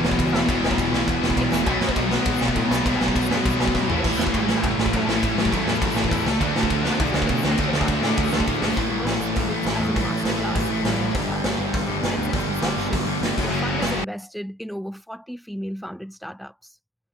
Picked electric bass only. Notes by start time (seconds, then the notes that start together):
0.03 E1
0.19 C#2
0.32 E1
0.48 E1
0.63 E1
0.78 E1
0.92 B1
1.07 E1
1.22 E1
1.37 B1
1.52 E1
1.66 B1
1.81 F#2
1.96 B1
2.26 A1
2.41 B1
2.55 A2
2.71 B1
2.85 B1
3.01 B1
3.15 B1
3.30 F#2
3.45 B1
3.59 B1
3.74 F#2
3.88 A1
4.04 A1
4.18 E2
4.34 A1
4.63 F#1
4.78 A1
4.93 F#2
5.07 A1
5.22 A1
5.36 A1
5.52 A1
5.66 E2
5.81 A1
5.95 A1
6.11 E2
6.25 C#2
6.41 D2
6.55 A2
6.70 D2
6.99 B1
7.15 D2
7.30 B2
7.45 D2
7.59 D2
7.73 D2
7.88 D2
8.02 A2
8.18 D2
8.32 D2
8.47 A2
8.61 G#1
8.77 A1
8.91 A1
9.05 A1
9.20 A1
9.36 A1
9.49 A1
9.65 A1
9.80 E2
9.96 A1
10.09 A1
10.25 A1
10.39 A1
10.55 A1
10.69 A1
10.84 A1
10.99 A1
11.15 G1
11.29 G1
11.45 G1
11.59 G1
11.73 G1
11.88 G1
12.03 G1
12.17 D2
12.33 G1
12.47 G1
12.62 G1
12.77 G1
12.92 G1
13.06 G1
13.21 G1
13.37 F#1
13.51 F#1
13.66 F#1
13.81 F#1
13.96 F#1